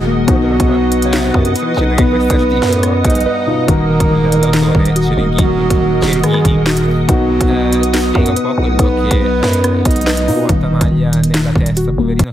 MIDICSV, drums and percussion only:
0, 0, Header, 1, 2, 480
1, 0, Start_track
1, 0, Key_signature, -6, "minor"
1, 0, Tempo, 425532
1, 315, Time_signature, 4, 2, 24, 8
1, 13806, End_track
2, 0, Start_track
2, 0, Title_t, "Drums"
2, 315, Note_on_c, 9, 36, 121
2, 315, Note_on_c, 9, 42, 82
2, 428, Note_off_c, 9, 36, 0
2, 428, Note_off_c, 9, 42, 0
2, 675, Note_on_c, 9, 36, 95
2, 675, Note_on_c, 9, 42, 77
2, 787, Note_off_c, 9, 36, 0
2, 788, Note_off_c, 9, 42, 0
2, 1034, Note_on_c, 9, 42, 80
2, 1147, Note_off_c, 9, 42, 0
2, 1155, Note_on_c, 9, 42, 80
2, 1267, Note_off_c, 9, 42, 0
2, 1274, Note_on_c, 9, 42, 85
2, 1275, Note_on_c, 9, 38, 113
2, 1288, Note_on_c, 9, 39, 90
2, 1386, Note_off_c, 9, 42, 0
2, 1388, Note_off_c, 9, 38, 0
2, 1400, Note_off_c, 9, 39, 0
2, 1515, Note_on_c, 9, 36, 95
2, 1628, Note_off_c, 9, 36, 0
2, 1635, Note_on_c, 9, 42, 53
2, 1748, Note_off_c, 9, 42, 0
2, 1754, Note_on_c, 9, 42, 82
2, 1867, Note_off_c, 9, 42, 0
2, 2234, Note_on_c, 9, 42, 81
2, 2235, Note_on_c, 9, 36, 119
2, 2347, Note_off_c, 9, 36, 0
2, 2347, Note_off_c, 9, 42, 0
2, 2594, Note_on_c, 9, 36, 97
2, 2594, Note_on_c, 9, 42, 77
2, 2707, Note_off_c, 9, 36, 0
2, 2707, Note_off_c, 9, 42, 0
2, 2955, Note_on_c, 9, 38, 65
2, 3067, Note_off_c, 9, 38, 0
2, 3074, Note_on_c, 9, 42, 82
2, 3187, Note_off_c, 9, 42, 0
2, 3193, Note_on_c, 9, 42, 84
2, 3195, Note_on_c, 9, 37, 94
2, 3306, Note_off_c, 9, 42, 0
2, 3308, Note_off_c, 9, 37, 0
2, 3435, Note_on_c, 9, 36, 94
2, 3435, Note_on_c, 9, 42, 80
2, 3495, Note_off_c, 9, 42, 0
2, 3495, Note_on_c, 9, 42, 70
2, 3548, Note_off_c, 9, 36, 0
2, 3555, Note_off_c, 9, 42, 0
2, 3555, Note_on_c, 9, 42, 58
2, 3615, Note_off_c, 9, 42, 0
2, 3615, Note_on_c, 9, 42, 47
2, 3728, Note_off_c, 9, 42, 0
2, 4155, Note_on_c, 9, 36, 118
2, 4155, Note_on_c, 9, 42, 81
2, 4267, Note_off_c, 9, 36, 0
2, 4268, Note_off_c, 9, 42, 0
2, 4515, Note_on_c, 9, 36, 93
2, 4515, Note_on_c, 9, 42, 79
2, 4627, Note_off_c, 9, 36, 0
2, 4628, Note_off_c, 9, 42, 0
2, 4875, Note_on_c, 9, 42, 77
2, 4988, Note_off_c, 9, 42, 0
2, 4995, Note_on_c, 9, 42, 81
2, 5107, Note_off_c, 9, 42, 0
2, 5114, Note_on_c, 9, 42, 86
2, 5116, Note_on_c, 9, 38, 112
2, 5128, Note_on_c, 9, 39, 88
2, 5227, Note_off_c, 9, 42, 0
2, 5229, Note_off_c, 9, 38, 0
2, 5241, Note_off_c, 9, 39, 0
2, 5355, Note_on_c, 9, 36, 96
2, 5468, Note_off_c, 9, 36, 0
2, 5476, Note_on_c, 9, 42, 52
2, 5588, Note_off_c, 9, 42, 0
2, 5595, Note_on_c, 9, 42, 86
2, 5708, Note_off_c, 9, 42, 0
2, 6074, Note_on_c, 9, 36, 115
2, 6074, Note_on_c, 9, 42, 83
2, 6187, Note_off_c, 9, 36, 0
2, 6187, Note_off_c, 9, 42, 0
2, 6434, Note_on_c, 9, 36, 95
2, 6434, Note_on_c, 9, 42, 77
2, 6547, Note_off_c, 9, 36, 0
2, 6547, Note_off_c, 9, 42, 0
2, 6795, Note_on_c, 9, 38, 69
2, 6907, Note_off_c, 9, 38, 0
2, 6914, Note_on_c, 9, 42, 84
2, 7027, Note_off_c, 9, 42, 0
2, 7033, Note_on_c, 9, 42, 85
2, 7035, Note_on_c, 9, 37, 91
2, 7146, Note_off_c, 9, 42, 0
2, 7148, Note_off_c, 9, 37, 0
2, 7154, Note_on_c, 9, 37, 80
2, 7266, Note_off_c, 9, 37, 0
2, 7274, Note_on_c, 9, 36, 99
2, 7275, Note_on_c, 9, 42, 77
2, 7387, Note_off_c, 9, 36, 0
2, 7388, Note_off_c, 9, 42, 0
2, 7514, Note_on_c, 9, 38, 114
2, 7526, Note_on_c, 9, 39, 89
2, 7627, Note_off_c, 9, 38, 0
2, 7634, Note_on_c, 9, 42, 81
2, 7639, Note_off_c, 9, 39, 0
2, 7746, Note_off_c, 9, 42, 0
2, 7994, Note_on_c, 9, 36, 116
2, 7994, Note_on_c, 9, 42, 81
2, 8107, Note_off_c, 9, 36, 0
2, 8107, Note_off_c, 9, 42, 0
2, 8354, Note_on_c, 9, 36, 93
2, 8354, Note_on_c, 9, 42, 76
2, 8467, Note_off_c, 9, 36, 0
2, 8467, Note_off_c, 9, 42, 0
2, 8714, Note_on_c, 9, 42, 77
2, 8827, Note_off_c, 9, 42, 0
2, 8834, Note_on_c, 9, 42, 80
2, 8947, Note_off_c, 9, 42, 0
2, 8953, Note_on_c, 9, 42, 82
2, 8955, Note_on_c, 9, 38, 116
2, 8967, Note_on_c, 9, 39, 92
2, 9066, Note_off_c, 9, 42, 0
2, 9067, Note_off_c, 9, 38, 0
2, 9080, Note_off_c, 9, 39, 0
2, 9195, Note_on_c, 9, 36, 98
2, 9307, Note_off_c, 9, 36, 0
2, 9315, Note_on_c, 9, 42, 52
2, 9428, Note_off_c, 9, 42, 0
2, 9435, Note_on_c, 9, 42, 86
2, 9548, Note_off_c, 9, 42, 0
2, 9915, Note_on_c, 9, 36, 120
2, 9915, Note_on_c, 9, 42, 83
2, 10027, Note_off_c, 9, 36, 0
2, 10027, Note_off_c, 9, 42, 0
2, 10275, Note_on_c, 9, 36, 93
2, 10275, Note_on_c, 9, 42, 76
2, 10387, Note_off_c, 9, 36, 0
2, 10388, Note_off_c, 9, 42, 0
2, 10635, Note_on_c, 9, 38, 67
2, 10748, Note_off_c, 9, 38, 0
2, 10754, Note_on_c, 9, 42, 79
2, 10867, Note_off_c, 9, 42, 0
2, 10874, Note_on_c, 9, 42, 85
2, 10876, Note_on_c, 9, 37, 93
2, 10987, Note_off_c, 9, 42, 0
2, 10988, Note_off_c, 9, 37, 0
2, 11114, Note_on_c, 9, 42, 79
2, 11115, Note_on_c, 9, 36, 94
2, 11175, Note_off_c, 9, 42, 0
2, 11175, Note_on_c, 9, 42, 68
2, 11228, Note_off_c, 9, 36, 0
2, 11234, Note_off_c, 9, 42, 0
2, 11234, Note_on_c, 9, 42, 58
2, 11294, Note_off_c, 9, 42, 0
2, 11294, Note_on_c, 9, 42, 47
2, 11355, Note_on_c, 9, 38, 113
2, 11367, Note_on_c, 9, 39, 87
2, 11407, Note_off_c, 9, 42, 0
2, 11468, Note_off_c, 9, 38, 0
2, 11475, Note_on_c, 9, 42, 82
2, 11480, Note_off_c, 9, 39, 0
2, 11587, Note_off_c, 9, 42, 0
2, 11596, Note_on_c, 9, 46, 53
2, 11709, Note_off_c, 9, 46, 0
2, 11834, Note_on_c, 9, 36, 113
2, 11835, Note_on_c, 9, 42, 78
2, 11947, Note_off_c, 9, 36, 0
2, 11947, Note_off_c, 9, 42, 0
2, 12194, Note_on_c, 9, 36, 93
2, 12194, Note_on_c, 9, 42, 74
2, 12307, Note_off_c, 9, 36, 0
2, 12307, Note_off_c, 9, 42, 0
2, 12554, Note_on_c, 9, 42, 77
2, 12667, Note_off_c, 9, 42, 0
2, 12673, Note_on_c, 9, 42, 76
2, 12786, Note_off_c, 9, 42, 0
2, 12792, Note_on_c, 9, 42, 83
2, 12794, Note_on_c, 9, 38, 111
2, 12806, Note_on_c, 9, 39, 86
2, 12905, Note_off_c, 9, 42, 0
2, 12906, Note_off_c, 9, 38, 0
2, 12919, Note_off_c, 9, 39, 0
2, 13034, Note_on_c, 9, 36, 90
2, 13147, Note_off_c, 9, 36, 0
2, 13154, Note_on_c, 9, 42, 52
2, 13267, Note_off_c, 9, 42, 0
2, 13274, Note_on_c, 9, 42, 85
2, 13387, Note_off_c, 9, 42, 0
2, 13754, Note_on_c, 9, 36, 112
2, 13754, Note_on_c, 9, 42, 81
2, 13806, Note_off_c, 9, 36, 0
2, 13806, Note_off_c, 9, 42, 0
2, 13806, End_track
0, 0, End_of_file